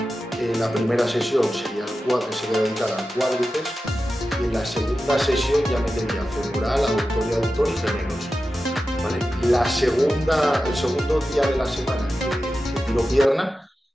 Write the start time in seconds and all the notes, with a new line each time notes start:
Already playing: A#2 C#3 F3 C#4 F4, riser
0.00 A3 A4
0.10 A#1 F5, open hi-hat
0.21 A#1 A#4, closed hi-hat
0.32 A2 C3 A3 C4 F4 F5, kick, snare, closed hi-hat
0.43 F2 C5, closed hi-hat
0.54 F2 A4, snare, open hi-hat
0.65 F2 F4, closed hi-hat
0.76 C4 A4 C5, kick, snare, closed hi-hat
0.88 D#2 A3, closed hi-hat
0.99 F2 A3, snare, open hi-hat
1.10 F2, closed hi-hat
1.21 A3 F4 F5, kick, snare, closed hi-hat
1.32 F2 C5, closed hi-hat
1.43 F2 A4, snare, open hi-hat
1.54 F2 F4, closed hi-hat
1.65 C4 A4 C5, kick, snare, closed hi-hat
1.76 F2 A3, closed hi-hat
1.87 F2 A3, snare, open hi-hat
1.99 F2, closed hi-hat
2.10 A3 F4 F5, kick, snare, closed hi-hat, noise sweep
2.21 F2 C5, snare, closed hi-hat
2.32 F2 A4, kick, snare, open hi-hat
2.43 F2 F4, snare, closed hi-hat
2.54 A3 F4 F5, kick, snare, closed hi-hat
2.65 D#2 C5, snare, closed hi-hat
2.76 F2 A4, snare, open hi-hat
2.88 F2 F4, snare, closed hi-hat
2.99 A3 F4 F5, kick, snare, closed hi-hat
3.10 F2 C5, snare, closed hi-hat
3.21 F2 A3 F4 F5, snare, open hi-hat
3.32 F2 C5, snare, closed hi-hat
3.43 A3 F4 F5, kick, snare, closed hi-hat
3.54 F2 C5, snare, closed hi-hat
3.65 F2 A3 F4 F5, snare, open hi-hat
3.76 F2 C5, snare, closed hi-hat
3.87 A#2 C#3 F3 A#3 C#4 F4 F5 F6, kick, closed hi-hat, crash, tambourine, sub drop
3.99 A#1 C#5, closed hi-hat, tambourine
4.10 A#1 A#4, open hi-hat
4.21 A#1 F4, closed hi-hat, tambourine
4.32 C#4 A#4 C#5 C#6, kick, clap, closed hi-hat, tambourine
4.43 F1 A#3, tambourine
4.54 A#1 A#3, open hi-hat
4.65 A#1, closed hi-hat, tambourine
4.76 D#4 A#4 D#5 D#6, kick, closed hi-hat, tambourine
4.87 A#1, closed hi-hat, tambourine
4.99 A#1 A#3, open hi-hat
5.10 A#1 C4 C5 C6, closed hi-hat, tambourine
5.21 A#4, kick, clap, closed hi-hat, tambourine
5.32 A#1 C4 C5 C6, closed hi-hat, tambourine
5.43 A#1 A#5, open hi-hat
5.54 A#1 C#4, closed hi-hat, tambourine
5.65 A#3 C#4 C#5 C#6, kick, closed hi-hat, tambourine
5.76 A#1 A#4, clap, closed hi-hat, tambourine
5.88 A#1 A#3, kick, open hi-hat
5.99 A#1, closed hi-hat, tambourine
6.10 A#3 C#4 A#4 A#5, kick, clap, closed hi-hat, tambourine
6.21 F1 F4, tambourine
6.32 A#1 F4, open hi-hat
6.43 A#1 A#4, closed hi-hat, tambourine
6.54 C4 C#4 C5 C6, kick, closed hi-hat, tambourine
6.65 A#1, closed hi-hat, tambourine
6.77 A#1 A#5, open hi-hat
6.88 A#1 A3 F4 A4 A5, tambourine
6.99 C#4, kick, clap, closed hi-hat, tambourine
7.10 A#1 A3 F4 A4 A5, closed hi-hat, tambourine
7.21 A#1 F5, open hi-hat
7.32 A#1 A#4, closed hi-hat, tambourine
7.43 A2 C3 A3 C4 F4 F5 F6, kick, closed hi-hat, tambourine
7.54 F2 C5, closed hi-hat, tambourine
7.65 F2 A4, open hi-hat
7.76 F2 F4, closed hi-hat, tambourine
7.88 C4 A4 C5 C6, kick, clap, closed hi-hat, tambourine
7.99 D#2 A3, tambourine
8.10 F2 A3, open hi-hat
8.21 F2, closed hi-hat, tambourine
8.32 D#4 A4 D#5 D#6, kick, closed hi-hat, tambourine
8.43 F2, closed hi-hat, tambourine
8.54 F2 A3, open hi-hat
8.65 F2 C4 C5 C6, closed hi-hat, tambourine
8.76 A4, kick, clap, closed hi-hat, tambourine
8.87 F2 C4 C5 C6, closed hi-hat, tambourine
8.99 F2 A5, open hi-hat
9.10 F2 C4, closed hi-hat, tambourine
9.21 A3 F4 F5 F6, kick, closed hi-hat, tambourine
9.32 F2 A4, clap, closed hi-hat, tambourine
9.43 F2 A3, kick, open hi-hat
9.54 F2, closed hi-hat, tambourine
9.65 C4 C5 C6, kick, clap, closed hi-hat, tambourine
9.76 D#2 F4, tambourine
9.88 F2 F4, open hi-hat
9.99 F2 A4, closed hi-hat, tambourine
10.10 C4 D#4 D#5 D#6, kick, closed hi-hat, tambourine
10.21 F2, closed hi-hat, tambourine
10.32 F2 A5, open hi-hat
10.43 F2 C4 F4 C5 C6, tambourine
10.54 C4, kick, clap, closed hi-hat, tambourine
10.65 F2 A3 F4 A4 A5, closed hi-hat, tambourine
10.76 F2 F5, open hi-hat
10.88 F#2 A4, closed hi-hat, tambourine
10.99 A#2 C#3 A#3 C#4 F4 F5 F6, kick, closed hi-hat, tambourine
11.10 A#1 C#5, closed hi-hat, tambourine
11.21 A#1 A#4, open hi-hat
11.32 A#1 F4, closed hi-hat, tambourine
11.43 C#4 A#4 C#5 C#6, kick, clap, closed hi-hat, tambourine
11.54 F1 A#3, tambourine
11.65 A#1 A#3, open hi-hat
11.76 A#1, closed hi-hat, tambourine
11.87 D#4 A#4 D#5 D#6, kick, closed hi-hat, tambourine
11.99 A#1, closed hi-hat, tambourine
12.10 A#1 A#3, open hi-hat
12.21 A#1 C4 C5 C6, closed hi-hat, tambourine
12.32 A#4, kick, clap, closed hi-hat, tambourine
12.43 A#1 C4 C5 C6, closed hi-hat, tambourine
12.54 A#1 A#5, open hi-hat
12.65 A#1 C#4, closed hi-hat, tambourine
12.76 A#3 C#4 C#5 C#6, kick, closed hi-hat, tambourine
12.87 A#1 A#4, clap, closed hi-hat, tambourine
12.99 A#1 A#3, kick, open hi-hat
13.10 A#1, closed hi-hat, tambourine
13.21 A#3 F4 A#4 A#5, kick, clap, closed hi-hat, tambourine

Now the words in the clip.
eh, la primera sesión sería, el, sería dedicada al cuádriceps y en la segunda sesión ya metería femoral, aductor y aductor y gemelos. ¿vale? La segunda, el segundo día de la semana que, que tiro pierna,